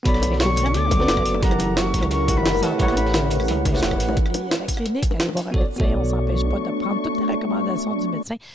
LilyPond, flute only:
\new Staff \with { instrumentName = "Flute" } { \time 4/4 \key b \minor \tempo 4 = 175 b''4 cis'''4 d'''2 | ais''4 cis'''4 cis'''8. b''8. a''8 | cis'''8 b''4 r2 r8 | r1 |
r1 | r1 | }